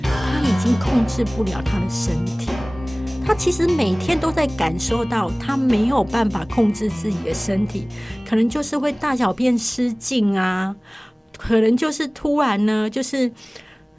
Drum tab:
CC |x---------------|----------------|----------------|----------------|
HH |--xxx-xxx-xxx-xx|x-x-x-x-x-xxx-xx|x-xxx-xxx-xxx-xx|x-x-x-x---------|
SD |----o-------o---|---oo-------o---|---oo-------o---|----o---oo------|
T1 |----------------|----------------|----------------|-----------o----|
T2 |----------------|----------------|----------------|------------o---|
FT |----------------|----------------|----------------|--------------oo|
BD |o---o---o-o-----|o---o---o-o-----|o---o---o-o-----|o---o---o-------|